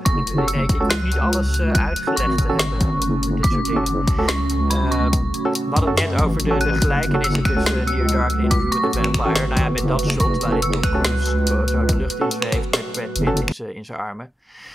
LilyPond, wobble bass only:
\new Staff \with { instrumentName = "Wobble bass" } { \clef bass \time 4/4 \key fis \minor \tempo 4 = 142 fis,,4. cis,2~ cis,8~ | cis,8 r8 gis,,2 fis,,4 | fis,,4. cis,2~ cis,8~ | cis,8 r4 fis,4 a,,4. |
fis,,4. cis,2~ cis,8~ | cis,8 r8 gis,,2 fis,,4 | fis,,4. cis,2~ cis,8~ | cis,8 r2 r8 fis,,4 | }